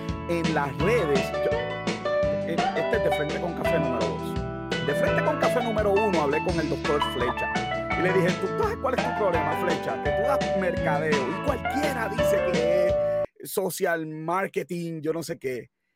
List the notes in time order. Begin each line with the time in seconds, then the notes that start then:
Already playing: A3 C#4 E4 A4 C#5
0.08 E1, kick, closed hi-hat
0.44 E3 A3 C#4 A4, snare, closed hi-hat
0.61 A3 C#4 A4, closed hi-hat
0.78 D2 D3 F#3 A3 D4 E4 F#4 A4, kick, closed hi-hat
0.82 C#5
0.96 A3 D4 F#4, closed hi-hat
1.02 F#4 D5
1.15 F#3 A3 D4 F#4 E5, snare
1.32 A3 D4 F#4 D5, closed hi-hat
1.51 A1 B4, kick, closed hi-hat
1.70 B4
1.85 F#3 A3 D4 F#4, snare, closed hi-hat
2.03 A3 D4 F#4 D5, closed hi-hat
2.22 G1 G2 D3 G3 B3 D4 G4, kick, closed hi-hat
2.41 G3 B3 D4 G4, closed hi-hat
2.58 G3 B3 D4 F#4 G4 A4 D5 G5, snare, closed hi-hat
2.75 G3 B3 D4 G4 E5, closed hi-hat
2.84 B4
2.93 D2 D5, kick, closed hi-hat
3.11 F#5
3.29 G3 B3 D4 G4, snare, closed hi-hat
3.48 G3 B3 D4 G4, closed hi-hat
3.64 E1 E2 B2 E3 G3 B3 E4 G4 B4 E5, kick, closed hi-hat
3.69 D5
3.83 E3 G3 B3 E4, closed hi-hat
3.94 E5
4.00 E3 G3 B3 E4, snare, closed hi-hat
4.18 E3 G3 B3 E4, closed hi-hat
4.36 B1, kick, closed hi-hat
4.71 E3 G3 B3 E4 B4, snare, closed hi-hat
4.88 E3 G3 B3 E4 D5, closed hi-hat
5.07 A1 A2 E3 A3 C#4 E4 G4 B4 E5, kick, closed hi-hat
5.25 A3 C#4 E4, closed hi-hat
5.32 A4 C#5
5.42 E3 A3 C#4 E4 E5, snare, closed hi-hat
5.59 A3 C#4 E4 F#5, closed hi-hat
5.78 E1, kick, closed hi-hat
5.96 A5
6.13 E3 A3 C#4 E4, snare, closed hi-hat
6.30 A3 C#4 E4 A5, closed hi-hat
6.48 D2 D3 A3 D4 E4, kick, crash
6.65 A3 D4 E4, closed hi-hat
6.84 D2 D3 A3 D4 E4 A4 C#5 E5, snare, closed hi-hat
7.01 A3 D4 E4 D5 B5, closed hi-hat
7.20 C#2 D6, kick, closed hi-hat
7.37 A5
7.55 B1 D3 A3 D4 E4 F#5, snare, closed hi-hat
7.71 D4 E4 E5, closed hi-hat
7.76 A3
7.90 A1 A2 E3 A3 C#4 E4 A4 D5 E5 F#5, kick, closed hi-hat
8.09 A3 C#4 E4 B4 C#5, closed hi-hat
8.26 E3 A3 C#4 E4 A4, snare, closed hi-hat
8.45 A3 C#4 E4, closed hi-hat
8.63 E1, kick, closed hi-hat
8.98 E3 A3 C#4 E4 F5 A5, snare, closed hi-hat
9.14 A3 C#4 E4 F5 A5, closed hi-hat
9.32 G1 G2 D3 G3 B3 D4 G4 A4 B4 D5 F5 A5, kick, closed hi-hat
9.50 G3 B3 D4 G4 B4 G5, closed hi-hat
9.59 G4
9.70 G4 B4 G5, snare, closed hi-hat
9.87 G3 B3 D4 G4 B4 G5, closed hi-hat
10.05 D2 D5 F#5, kick, closed hi-hat
10.24 D5 F#5
10.41 G3 B3 D4 G4 D5 F#5, snare, closed hi-hat
10.58 G3 B3 D4 G4 C#5, closed hi-hat
10.76 A1 A2 E3 A3 C#4 A4, kick, closed hi-hat
10.94 A3 C#4 A4, closed hi-hat
11.12 E3 A3 C#4 E4 A4 B4 D5, snare, closed hi-hat
11.30 A3 C#4 A4, closed hi-hat
11.35 A4 C#5
11.48 E1, kick, closed hi-hat
11.65 G5
11.83 E3 A3 C#4 A4, snare, closed hi-hat
12.01 A3 C#4 A4, closed hi-hat
12.18 D2 D3 A3 D4 E4 F#4 A4 C#5 D5, kick, closed hi-hat
12.36 A3 D4 F#4 C5, closed hi-hat
12.40 F#4 D5
12.54 D3 A3 D4 F#4 D5, snare, closed hi-hat
12.71 D4 F#4, closed hi-hat
12.75 A3
12.89 A1, kick, closed hi-hat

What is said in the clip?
en las redes, este es de frente con café número dos. De frente con café número uno hablé con el doctor Flecha y le dije, ¿tú, sabes cuál es tu problema, Flecha? Que tú das mercadeo y cualquiera dice que es social marketing, yo no sé qué.